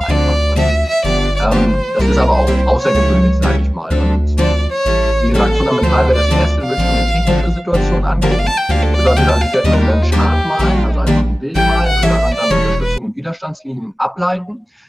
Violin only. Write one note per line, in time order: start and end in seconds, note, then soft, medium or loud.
0.00 0.12 F5 medium
0.11 0.57 D5 medium
0.59 0.87 E5 medium
0.89 1.04 E5 medium
1.05 1.34 D5 medium
1.36 1.43 D5 medium
1.52 2.02 C5 medium
2.01 2.32 A#4 medium
2.34 2.62 C5 medium
2.81 3.24 C#5 medium
4.39 4.68 D5 medium
4.71 5.31 C#5 medium
5.35 5.84 A4 medium
5.83 6.14 C5 medium
6.15 6.44 D5 medium
6.62 7.53 F5 loud
8.22 8.33 A#4 medium
8.31 8.40 D5 medium
8.39 8.48 F5 medium
8.46 8.59 A5 loud
8.57 8.72 G5 medium
8.71 8.84 F5 medium
8.82 8.95 A4 medium
8.94 9.08 D5 medium
9.06 9.18 F5 medium
9.17 9.30 G5 medium
9.29 9.43 A5 medium
9.41 9.55 F5 medium
9.53 9.66 D5 medium
9.64 9.74 D#5 loud
9.73 9.82 A#4 medium
9.81 9.91 G4 medium
9.89 10.04 D#4 medium
10.02 10.11 F4 medium
10.14 10.88 G4 medium
11.56 11.84 G5 medium
11.87 12.05 F#5 loud
12.03 12.34 E5 medium
12.34 12.52 D5 loud
12.51 12.81 C#5 medium
12.83 12.99 B4 medium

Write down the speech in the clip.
einfach. Und ähm, das ist aber auch außergewöhnlich, sage ich mal. Und wie gesagt, fundamental wäre das erste, dann würde ich mir eine technische Situation angucken. Bedeutet also, ich werde mir einen Chart malen, also einfach ein Bild malen, würde daran dann Unterstützung und Widerstandslinien ableiten.